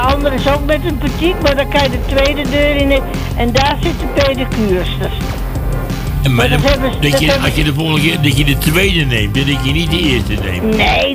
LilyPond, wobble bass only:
\new Staff \with { instrumentName = "Wobble bass" } { \clef bass \time 4/4 \key f \minor \tempo 4 = 174 f,,4 r2 r8 f,,8~ | f,,8 r4 f,,4. f,,4 | f,,4 r2 r8 f,,8~ | f,,8 r2. r8 |
f,,4 r2 r8 f,,8~ | f,,8 r4 f,,8 r2 | f,,8 r2. r8 | r2 f,4 f,,4 | }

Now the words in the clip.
andere is ook met een boutique, maar dan kan je de tweede deur in. En daar zitten pedicursters. En maar dat dan- hebben ze- dat dat je, hebben als je de volgende keer dat je de tweede neemt, en dat je niet de eerste neemt. Nee,